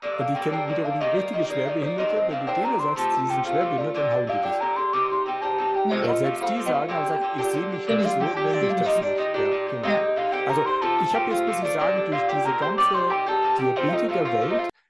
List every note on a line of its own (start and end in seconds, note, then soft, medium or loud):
0.02 0.19 G2 medium
0.02 0.20 D3 medium
0.02 0.19 A#3 medium
0.02 0.17 D4 medium
0.02 0.19 D5 medium
0.18 0.35 D3 soft
0.18 0.35 A#3 soft
0.18 0.35 D4 soft
0.18 0.36 F5 medium
0.35 0.52 G2 medium
0.35 0.52 D3 medium
0.35 0.52 A#3 medium
0.35 0.51 D4 medium
0.35 0.51 G5 medium
0.51 0.67 G2 soft
0.51 0.68 D3 medium
0.51 0.68 A#3 medium
0.51 0.68 D4 medium
0.51 0.67 G5 medium
0.68 0.84 G2 soft
0.68 0.85 D3 soft
0.68 0.84 A#3 medium
0.68 0.83 D4 medium
0.68 0.86 D5 medium
0.84 1.01 D3 soft
0.84 1.01 A#3 soft
0.84 1.01 D4 soft
0.84 1.02 F5 medium
1.01 1.17 G2 medium
1.01 1.18 D#3 medium
1.01 1.17 A#3 medium
1.01 1.16 D#4 medium
1.01 1.18 D#5 medium
1.16 1.33 D#3 soft
1.16 1.34 A#3 soft
1.16 1.34 D#4 soft
1.16 1.33 D5 medium
1.33 1.50 G2 medium
1.33 1.50 D#3 medium
1.33 1.50 A#3 medium
1.33 1.49 D#4 medium
1.33 1.48 D#5 medium
1.49 1.65 G2 medium
1.49 1.66 D#3 medium
1.49 1.67 A#3 medium
1.49 1.66 D#4 medium
1.49 1.67 D5 medium
1.66 1.83 G2 soft
1.66 1.83 D#3 soft
1.66 1.83 A#3 medium
1.66 1.81 D#4 medium
1.66 1.84 D5 medium
1.66 1.70 F5 medium
1.82 1.98 D#3 soft
1.82 1.99 A#3 soft
1.82 1.99 D#4 soft
1.82 1.87 C5 medium
1.86 2.00 D5 medium
1.98 2.15 G2 medium
1.98 2.15 D#3 medium
1.98 2.15 C4 medium
1.98 2.13 D4 medium
1.98 2.31 D#5 medium
2.15 2.31 D#3 soft
2.15 2.32 C4 soft
2.15 2.31 D4 soft
2.31 2.48 G2 medium
2.31 2.47 D#3 medium
2.31 2.46 C4 medium
2.31 2.46 D4 medium
2.31 2.49 F5 medium
2.47 2.62 G2 medium
2.47 2.63 D#3 medium
2.47 2.64 C4 medium
2.47 2.64 D4 medium
2.47 2.66 G5 medium
2.63 2.80 G2 medium
2.63 2.81 D#3 medium
2.63 2.80 C4 medium
2.63 2.78 D4 medium
2.63 2.81 A#5 medium
2.80 2.97 D#3 soft
2.80 2.97 C4 soft
2.80 2.97 D4 soft
2.80 2.97 C6 medium
2.96 3.13 C3 medium
2.96 3.14 F3 medium
2.96 3.12 A3 medium
2.96 3.11 F4 medium
2.96 3.32 A5 loud
3.12 3.28 F3 soft
3.12 3.29 A3 soft
3.12 3.29 F4 soft
3.28 3.45 C3 medium
3.28 3.44 F3 medium
3.28 3.44 A3 medium
3.28 3.43 F4 medium
3.28 3.46 G5 medium
3.44 3.60 C3 soft
3.44 3.60 F3 medium
3.44 3.62 A3 medium
3.44 3.62 F4 medium
3.44 3.80 F5 medium
3.61 3.78 C3 medium
3.61 3.79 F3 medium
3.61 3.78 A3 soft
3.61 3.76 F4 medium
3.78 3.95 F3 soft
3.78 3.95 A3 soft
3.78 3.95 F4 soft
3.78 3.95 D5 medium
3.95 4.11 A#2 medium
3.95 4.12 D3 medium
3.95 4.11 D4 medium
3.95 4.10 G4 medium
3.95 4.31 D5 loud
4.11 4.27 D3 soft
4.11 4.28 D4 soft
4.11 4.28 G4 soft
4.27 4.44 A#2 medium
4.27 4.44 D3 medium
4.27 4.43 D4 medium
4.27 4.42 G4 medium
4.27 4.47 F5 medium
4.43 4.59 A#2 soft
4.43 4.60 D3 medium
4.43 4.61 D4 medium
4.43 4.60 G4 medium
4.43 4.62 G5 medium
4.60 4.77 A#2 medium
4.60 4.77 D3 medium
4.60 4.76 D4 medium
4.60 4.75 G4 medium
4.60 4.78 A#5 medium
4.76 4.93 D3 soft
4.76 4.94 D4 soft
4.76 4.93 G4 soft
4.76 4.95 C6 medium
4.93 5.10 C3 medium
4.93 5.10 G3 medium
4.93 5.10 D#4 medium
4.93 5.09 G4 medium
4.93 5.10 D6 loud
5.10 5.25 G3 soft
5.10 5.27 D#4 soft
5.10 5.26 G4 soft
5.10 5.25 C6 medium
5.26 5.42 C3 medium
5.26 5.42 G3 medium
5.26 5.41 D#4 medium
5.26 5.41 G4 medium
5.26 5.43 G5 medium
5.42 5.57 C3 medium
5.42 5.58 G3 medium
5.42 5.59 D#4 medium
5.42 5.59 G4 medium
5.42 5.77 A5 medium
5.58 5.75 C3 medium
5.58 5.76 G3 medium
5.58 5.75 D#4 medium
5.58 5.73 G4 medium
5.74 5.91 G3 soft
5.74 5.92 D#4 soft
5.74 5.91 G4 soft
5.74 5.93 G5 medium
5.91 6.08 C3 medium
5.91 6.08 F3 medium
5.91 6.08 A3 medium
5.91 6.06 F4 medium
5.91 6.09 C5 medium
6.07 6.24 F3 soft
6.07 6.25 A3 soft
6.07 6.24 F4 soft
6.07 6.26 D#5 medium
6.24 6.41 C3 medium
6.24 6.41 F3 medium
6.24 6.41 A3 medium
6.24 6.40 F4 medium
6.24 6.40 F5 medium
6.40 6.55 C3 medium
6.40 6.56 F3 medium
6.40 6.57 A3 medium
6.40 6.57 F4 medium
6.40 6.56 F5 medium
6.56 6.73 C3 medium
6.56 6.74 F3 medium
6.56 6.73 A3 medium
6.56 6.71 F4 medium
6.66 6.76 D#5 medium
6.73 6.89 F3 soft
6.73 6.90 A3 soft
6.73 6.89 F4 soft
6.73 6.89 F5 medium
6.89 7.06 A#2 medium
6.89 7.06 D3 medium
6.89 7.06 D4 medium
6.89 7.04 G4 medium
6.89 7.51 G5 medium
7.05 7.21 D3 soft
7.05 7.22 D4 soft
7.05 7.22 G4 soft
7.21 7.38 A#2 medium
7.21 7.38 D3 medium
7.21 7.37 D4 medium
7.21 7.37 G4 medium
7.38 7.53 A#2 medium
7.38 7.54 D3 medium
7.38 7.55 D4 medium
7.38 7.55 G4 medium
7.54 7.71 A#2 medium
7.54 7.72 D3 medium
7.54 7.71 D4 medium
7.54 7.69 G4 medium
7.71 7.87 D3 soft
7.71 7.87 D4 soft
7.71 7.87 G4 soft
7.87 8.04 A#2 medium
7.87 8.04 D3 medium
7.87 8.03 D4 medium
7.87 8.04 D4 medium
7.87 8.03 G4 medium
7.87 8.07 D5 medium
8.04 8.20 D3 soft
8.04 8.21 D4 soft
8.04 8.20 F4 medium
8.04 8.20 G4 soft
8.04 8.23 F5 medium
8.20 8.37 A#2 medium
8.20 8.37 D3 medium
8.20 8.36 D4 medium
8.20 8.35 G4 medium
8.20 8.33 G5 medium
8.33 8.53 D4 medium
8.33 8.52 G4 medium
8.33 8.53 G4 medium
8.33 8.56 G5 medium
8.33 8.38 A5 medium
8.38 8.51 A#2 soft
8.38 8.52 D3 medium
8.52 8.69 A#2 medium
8.52 8.69 D3 medium
8.52 8.84 D4 medium
8.52 8.69 D4 medium
8.52 8.68 G4 medium
8.52 8.72 D5 medium
8.69 8.86 D3 soft
8.69 8.86 D4 soft
8.69 8.86 G4 soft
8.69 8.88 F5 medium
8.85 9.02 A#2 medium
8.85 9.02 G3 medium
8.85 9.01 D#4 medium
8.85 9.02 D#4 medium
8.85 9.01 G4 medium
8.85 9.03 D#5 loud
9.02 9.17 G3 soft
9.02 9.18 D4 medium
9.02 9.18 D#4 soft
9.02 9.19 G4 soft
9.02 9.21 D5 medium
9.18 9.34 A#2 medium
9.18 9.35 G3 medium
9.18 9.34 D#4 medium
9.18 9.33 G4 medium
9.18 9.38 D#5 medium
9.34 9.50 A#2 medium
9.34 9.51 G3 medium
9.34 9.83 D4 medium
9.34 9.51 D#4 medium
9.34 9.51 G4 medium
9.34 9.86 D5 medium
9.51 9.68 A#2 medium
9.51 9.68 G3 medium
9.51 9.67 D#4 medium
9.51 9.65 G4 medium
9.67 9.84 G3 soft
9.67 9.84 D#4 soft
9.67 9.83 G4 soft
9.83 10.00 C3 medium
9.83 10.01 D3 medium
9.83 10.14 D#4 medium
9.83 10.00 D#4 medium
9.83 9.99 G4 medium
9.83 9.90 F5 medium
9.89 10.19 D#5 loud
10.00 10.16 D3 soft
10.00 10.17 D#4 soft
10.00 10.16 G4 soft
10.16 10.33 C3 medium
10.16 10.32 D3 medium
10.16 10.32 D#4 medium
10.16 10.32 F4 medium
10.16 10.31 G4 medium
10.16 10.34 F5 medium
10.32 10.47 C3 medium
10.32 10.48 D3 medium
10.32 10.49 D#4 medium
10.32 10.49 G4 medium
10.32 10.51 G5 medium
10.48 10.65 C3 medium
10.48 10.66 D3 medium
10.48 10.65 D#4 medium
10.48 10.63 G4 medium
10.48 10.65 A#4 medium
10.48 10.67 A#5 medium
10.64 10.82 D3 soft
10.64 10.82 D#4 soft
10.64 10.81 G4 soft
10.64 10.82 C5 medium
10.64 10.83 C6 medium
10.82 10.98 C3 medium
10.82 10.98 F3 medium
10.82 10.98 A3 medium
10.82 10.97 F4 medium
10.82 10.97 A4 medium
10.82 11.15 A5 medium
10.98 11.13 F3 soft
10.98 11.14 A3 soft
10.98 11.15 F4 soft
10.98 11.14 A4 medium
11.13 11.30 C3 medium
11.13 11.30 F3 medium
11.13 11.30 A3 medium
11.13 11.29 F4 medium
11.13 11.30 G4 medium
11.13 11.30 G5 medium
11.30 11.46 C3 medium
11.30 11.47 F3 medium
11.30 11.48 A3 medium
11.30 11.47 F4 medium
11.30 11.64 F4 medium
11.30 11.64 F5 medium
11.47 11.64 C3 medium
11.47 11.64 F3 soft
11.47 11.63 A3 medium
11.47 11.62 F4 medium
11.63 11.80 F3 soft
11.63 11.81 A3 soft
11.63 11.79 D4 medium
11.63 11.80 F4 soft
11.63 11.79 D5 medium
11.79 11.96 A#2 medium
11.79 11.97 D3 medium
11.79 12.11 D4 medium
11.79 11.96 D4 medium
11.79 11.94 G4 medium
11.79 12.14 D5 medium
11.96 12.12 D3 soft
11.96 12.13 D4 soft
11.96 12.12 G4 soft
12.12 12.29 A#2 medium
12.12 12.29 D3 medium
12.12 12.28 D4 medium
12.12 12.29 F4 medium
12.12 12.27 G4 medium
12.12 12.31 F5 medium
12.28 12.44 A#2 soft
12.28 12.45 D3 medium
12.28 12.46 D4 medium
12.28 12.45 G4 medium
12.28 12.44 G4 medium
12.28 12.47 G5 medium
12.45 12.62 A#2 medium
12.45 12.62 D3 medium
12.45 12.62 D4 medium
12.45 12.60 G4 medium
12.45 12.61 A#4 medium
12.45 12.64 A#5 medium
12.61 12.79 D3 soft
12.61 12.79 D4 soft
12.61 12.78 G4 medium
12.61 12.77 C5 medium
12.61 12.76 C6 medium
12.77 12.94 C3 medium
12.77 12.95 G3 medium
12.77 12.94 D#4 medium
12.77 12.93 G4 medium
12.77 12.93 D5 medium
12.77 12.96 D6 loud
12.94 13.10 G3 soft
12.94 13.11 D#4 soft
12.94 13.11 G4 soft
12.94 13.06 C5 medium
12.94 13.13 C6 loud
13.08 13.27 C3 medium
13.08 13.27 G3 medium
13.08 13.26 G4 medium
13.08 13.11 A4 medium
13.12 13.26 D#4 medium
13.12 13.25 G4 medium
13.12 13.30 G5 medium
13.26 13.41 C3 medium
13.26 13.43 G3 medium
13.26 13.43 D#4 medium
13.26 13.43 G4 medium
13.26 13.61 A4 medium
13.26 13.60 A5 loud
13.42 13.59 C3 medium
13.42 13.60 G3 medium
13.42 13.59 D#4 medium
13.42 13.58 G4 medium
13.59 13.76 G3 soft
13.59 13.77 D#4 soft
13.59 13.76 G4 soft
13.59 13.75 G4 medium
13.59 13.79 G5 medium
13.76 13.92 C3 medium
13.76 13.93 F3 medium
13.76 13.93 A3 medium
13.76 13.93 C4 medium
13.76 13.91 F4 medium
13.76 13.90 C5 loud
13.89 14.08 D#4 medium
13.89 14.09 F4 soft
13.89 13.95 F5 medium
13.94 14.08 F3 soft
13.94 14.10 A3 soft
13.94 14.09 D#5 medium
14.09 14.25 C3 medium
14.09 14.25 F3 medium
14.09 14.24 A3 medium
14.09 14.24 F4 medium
14.09 14.25 F5 medium
14.25 14.40 C3 medium
14.25 14.41 F3 medium
14.25 14.42 A3 medium
14.25 14.41 F4 medium
14.25 14.41 F5 medium
14.41 14.57 C3 soft
14.41 14.58 F3 medium
14.41 14.57 A3 medium
14.41 14.56 F4 medium
14.50 14.58 D#4 medium
14.50 14.60 D#5 medium
14.57 14.70 F3 soft
14.57 14.70 A3 soft
14.57 14.70 F4 soft
14.57 14.70 F4 medium
14.57 14.70 F5 medium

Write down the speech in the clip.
und ich kenne wiederum richtige Schwerbehinderte. Wenn du denen sagst, sie sind schwerbehindert, dann hauen die dich. Ja. Weil selbst die sagen, aber sagt, ich sehe mich nicht so, nenn mich das nicht. nicht. Ja, genau. Ja. Also ich habe jetzt, muss ich sagen, durch diese ganze Diabetiker-Welt